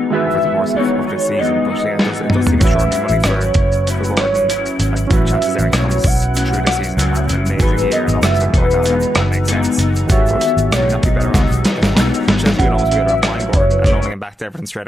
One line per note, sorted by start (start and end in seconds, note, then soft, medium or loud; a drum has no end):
0.00 0.12 E3 soft
0.00 0.12 B3 medium
0.00 0.12 D#4 medium
0.10 0.43 G#2 medium
0.10 2.57 D#3 medium
0.10 0.44 E3 medium
0.10 2.57 G#3 medium
0.10 0.44 B3 medium
0.10 2.58 F#4 medium
0.10 2.58 G#4 medium
0.10 0.77 E5 loud
0.15 2.59 B4 medium
0.45 0.76 E3 soft
0.45 0.75 B3 medium
0.76 1.06 G#2 medium
0.76 1.07 E3 medium
0.76 1.06 B3 medium
0.76 1.05 D#4 medium
0.76 1.40 C#5 loud
1.06 1.37 E3 soft
1.06 1.38 B3 soft
1.06 1.37 D#4 medium
1.37 1.68 G#2 medium
1.37 1.69 E3 medium
1.37 1.68 B3 medium
1.37 1.66 D#4 medium
1.37 2.31 D#5 loud
1.68 1.99 E3 soft
1.68 1.99 B3 soft
1.68 1.99 D#4 medium
1.99 2.30 G#2 medium
1.99 2.31 E3 medium
1.99 2.31 B3 medium
1.99 2.29 D#4 medium
1.99 snare medium
2.30 2.62 E3 medium
2.30 2.62 B3 medium
2.30 2.61 D#4 medium
2.30 mid tom medium
2.47 floor tom medium
2.60 2.86 A1 loud
2.60 2.93 A2 medium
2.60 2.93 F#3 medium
2.60 5.06 C#4 medium
2.60 2.94 C#4 medium
2.60 5.07 E4 medium
2.60 2.92 E4 medium
2.60 5.08 F#4 medium
2.60 kick medium
2.60 closed hi-hat medium
2.60 shaker medium
2.64 5.08 B4 medium
2.64 3.27 E5 loud
2.79 shaker medium
2.79 shaker soft
2.92 3.24 E4 soft
2.92 closed hi-hat soft
2.92 shaker medium
2.94 3.23 F#3 soft
2.94 3.24 C#4 soft
2.94 shaker soft
3.09 3.21 A1 medium
3.09 shaker soft
3.10 shaker medium
3.24 3.49 G#1 medium
3.24 3.55 F#3 medium
3.24 3.56 C#4 medium
3.24 3.54 E4 medium
3.24 3.90 C#5 loud
3.24 cross-stick medium
3.24 closed hi-hat medium
3.24 shaker medium
3.41 shaker medium
3.41 shaker soft
3.54 4.17 F#1 medium
3.54 3.87 C#4 medium
3.54 3.86 E4 medium
3.54 kick medium
3.54 closed hi-hat medium
3.54 shaker medium
3.58 3.87 F#3 soft
3.72 shaker soft
3.74 shaker soft
3.87 4.18 A2 medium
3.87 4.18 F#3 medium
3.87 4.17 C#4 medium
3.87 4.16 E4 medium
3.87 4.20 B4 medium
3.87 closed hi-hat medium
3.87 shaker medium
4.04 shaker soft
4.17 4.67 G#1 medium
4.17 4.47 F#3 soft
4.17 4.48 C#4 soft
4.17 4.48 E4 medium
4.17 4.80 C#5 loud
4.17 cross-stick medium
4.17 closed hi-hat medium
4.17 shaker medium
4.35 shaker soft
4.36 shaker soft
4.48 4.80 F#3 medium
4.48 4.79 C#4 medium
4.48 4.78 E4 medium
4.48 closed hi-hat medium
4.48 shaker medium
4.66 shaker medium
4.66 shaker soft
4.79 5.04 G#1 medium
4.79 5.10 F#3 soft
4.79 5.11 C#4 medium
4.79 5.10 E4 medium
4.79 closed hi-hat soft
4.79 shaker medium
4.82 shaker medium
4.96 shaker soft
4.98 shaker soft
5.07 5.36 A1 loud
5.07 5.42 A2 medium
5.07 7.55 C#4 medium
5.07 7.56 E4 medium
5.07 7.56 F#4 medium
5.07 kick loud
5.07 closed hi-hat medium
5.07 shaker medium
5.12 5.42 F#3 medium
5.12 5.41 C#4 medium
5.12 5.39 E4 medium
5.12 7.57 B4 medium
5.12 5.77 E5 loud
5.12 shaker medium
5.28 shaker medium
5.28 shaker soft
5.41 5.72 F#3 soft
5.41 5.72 C#4 medium
5.41 5.72 E4 soft
5.41 closed hi-hat soft
5.41 shaker medium
5.41 shaker soft
5.59 5.70 A1 medium
5.59 shaker soft
5.59 shaker medium
5.72 5.98 B1 medium
5.72 6.04 A2 medium
5.72 6.04 F#3 medium
5.72 6.04 C#4 medium
5.72 6.03 E4 medium
5.72 6.08 C#5 medium
5.72 cross-stick medium
5.72 closed hi-hat medium
5.72 shaker medium
5.90 shaker soft
5.90 shaker medium
6.04 6.94 B1 medium
6.04 6.34 F#3 soft
6.04 6.35 C#4 medium
6.04 6.35 E4 medium
6.04 7.30 F#5 loud
6.04 kick medium
6.04 closed hi-hat medium
6.04 shaker medium
6.21 shaker soft
6.35 6.66 A2 medium
6.35 6.67 F#3 medium
6.35 6.66 C#4 medium
6.35 closed hi-hat medium
6.35 shaker medium
6.37 6.65 E4 medium
6.37 shaker medium
6.53 shaker soft
6.66 6.97 F#3 soft
6.66 6.97 C#4 soft
6.66 6.98 E4 medium
6.66 cross-stick medium
6.66 closed hi-hat medium
6.66 shaker medium
6.84 shaker soft
6.97 7.30 C#2 medium
6.97 7.29 A2 medium
6.97 7.29 F#3 medium
6.97 7.28 C#4 medium
6.97 7.27 E4 medium
6.97 closed hi-hat medium
6.97 shaker medium
7.15 shaker soft
7.15 shaker medium
7.28 7.53 F#1 medium
7.28 7.60 F#3 soft
7.28 7.60 C#4 medium
7.28 7.60 E4 medium
7.28 closed hi-hat soft
7.28 shaker medium
7.28 shaker soft
7.46 shaker soft
7.57 7.85 G#1 loud
7.57 7.91 G#2 medium
7.57 10.04 D#3 medium
7.57 7.92 E3 medium
7.57 10.05 F#4 medium
7.57 10.06 G#4 medium
7.57 kick medium
7.57 closed hi-hat medium
7.57 shaker medium
7.61 7.91 B3 medium
7.61 7.90 D#4 medium
7.61 7.90 B4 medium
7.61 10.07 B4 medium
7.77 shaker soft
7.77 shaker medium
7.91 8.21 E3 soft
7.91 8.22 B3 soft
7.91 8.23 D#4 medium
7.91 8.21 D#5 medium
7.91 closed hi-hat medium
7.91 shaker soft
7.91 shaker medium
8.08 8.19 G#1 loud
8.08 shaker soft
8.22 8.47 F#1 medium
8.22 8.54 G#2 medium
8.22 8.54 E3 medium
8.22 8.53 B3 medium
8.22 8.58 E5 loud
8.22 cross-stick medium
8.22 closed hi-hat medium
8.22 shaker medium
8.39 shaker soft
8.39 shaker medium
8.54 9.04 E1 medium
8.54 8.84 E3 soft
8.54 8.85 B3 medium
8.54 8.85 D#4 medium
8.54 9.80 B4 medium
8.54 kick medium
8.54 closed hi-hat medium
8.54 shaker medium
8.70 shaker soft
8.83 9.16 G#2 medium
8.83 9.16 E3 medium
8.83 closed hi-hat medium
8.83 shaker medium
8.86 9.15 B3 medium
8.86 9.14 D#4 medium
8.86 shaker medium
9.00 shaker soft
9.03 shaker soft
9.15 9.66 F#1 medium
9.15 9.46 E3 soft
9.15 9.47 B3 medium
9.15 9.47 D#4 medium
9.15 cross-stick medium
9.15 closed hi-hat medium
9.15 shaker medium
9.33 shaker soft
9.46 9.78 G#2 medium
9.46 9.79 E3 medium
9.46 closed hi-hat medium
9.46 shaker medium
9.48 9.79 B3 medium
9.48 9.77 D#4 loud
9.48 shaker medium
9.63 shaker soft
9.63 shaker medium
9.77 10.03 F#1 medium
9.77 10.10 D#4 medium
9.77 closed hi-hat medium
9.77 shaker soft
9.79 10.09 E3 soft
9.79 10.10 B3 medium
9.79 shaker soft
9.95 shaker soft
10.07 10.35 G#1 loud
10.07 10.41 G#2 medium
10.07 12.54 D#3 medium
10.07 10.41 E3 medium
10.07 10.42 B3 medium
10.07 12.55 F#4 medium
10.07 10.17 G4 medium
10.07 10.75 E5 loud
10.07 kick loud
10.07 closed hi-hat medium
10.07 shaker medium
10.12 12.57 C#5 medium
10.16 12.59 G#4 medium
10.26 shaker soft
10.28 shaker medium
10.41 10.71 E3 soft
10.41 10.72 B3 soft
10.41 closed hi-hat medium
10.41 shaker soft
10.57 10.69 G#1 medium
10.57 shaker soft
10.71 10.97 B1 medium
10.71 11.03 G#2 medium
10.71 11.04 E3 medium
10.71 11.04 B3 medium
10.71 11.03 D#4 medium
10.71 11.04 C#5 medium
10.71 cross-stick loud
10.71 closed hi-hat medium
10.71 shaker medium
10.89 shaker soft
10.89 shaker medium
11.03 11.28 B1 medium
11.03 11.35 E3 soft
11.03 11.35 B3 soft
11.03 11.35 D#4 medium
11.03 12.25 D#5 loud
11.03 kick loud
11.03 closed hi-hat medium
11.03 shaker medium
11.03 shaker soft
11.20 shaker soft
11.34 11.48 C#2 medium
11.34 11.66 G#2 medium
11.34 11.67 E3 medium
11.34 11.67 B3 medium
11.34 11.65 D#4 medium
11.34 kick medium
11.34 snare medium
11.34 closed hi-hat medium
11.34 shaker medium
11.50 11.62 B1 medium
11.50 shaker soft
11.65 11.97 B3 soft
11.65 11.97 D#4 medium
11.65 snare medium
11.65 closed hi-hat medium
11.65 shaker medium
11.65 shaker soft
11.69 11.96 E3 soft
11.82 11.93 G#1 medium
11.82 snare medium
11.82 shaker soft
11.96 12.10 B1 medium
11.96 12.28 G#2 medium
11.96 12.29 E3 medium
11.96 12.28 B3 medium
11.96 12.26 D#4 loud
11.96 snare medium
11.96 closed hi-hat medium
11.96 shaker medium
12.14 shaker soft
12.14 shaker medium
12.27 12.53 G#1 medium
12.27 12.61 E3 soft
12.27 12.60 B3 medium
12.27 12.59 D#4 medium
12.27 snare medium
12.27 closed hi-hat soft
12.27 shaker soft
12.45 snare medium
12.45 shaker soft
12.57 13.49 A1 loud
12.57 12.91 A2 medium
12.57 12.92 F#3 medium
12.57 14.13 C#4 medium
12.57 12.90 C#4 medium
12.57 14.13 E4 medium
12.57 14.13 F#4 medium
12.57 13.56 E5 loud
12.57 12.89 F#5 medium
12.57 kick medium
12.57 closed hi-hat medium
12.57 shaker medium
12.62 12.88 E4 medium
12.62 14.13 B4 medium
12.79 shaker medium
12.89 13.21 F#3 soft
12.89 13.21 C#4 soft
12.89 13.21 E4 medium
12.89 closed hi-hat medium
12.89 shaker medium
13.08 13.22 E5 medium
13.08 shaker soft
13.21 13.53 A2 medium
13.21 13.53 F#3 medium
13.21 13.52 C#4 medium
13.21 13.51 E4 medium
13.21 cross-stick loud
13.21 closed hi-hat medium
13.21 shaker medium
13.39 13.53 C#5 medium
13.39 shaker medium
13.52 14.04 F#1 medium
13.52 13.84 F#3 soft
13.52 13.85 C#4 soft
13.52 13.84 E4 medium
13.52 13.85 C#5 medium
13.52 kick medium
13.52 closed hi-hat medium
13.52 shaker medium
13.71 13.84 B4 medium
13.71 shaker soft
13.84 14.13 A2 medium
13.84 14.13 F#3 medium
13.84 14.13 C#4 medium
13.84 14.13 E4 medium
13.84 14.13 C#5 medium
13.84 kick medium
13.84 closed hi-hat medium
13.84 shaker medium
14.02 shaker medium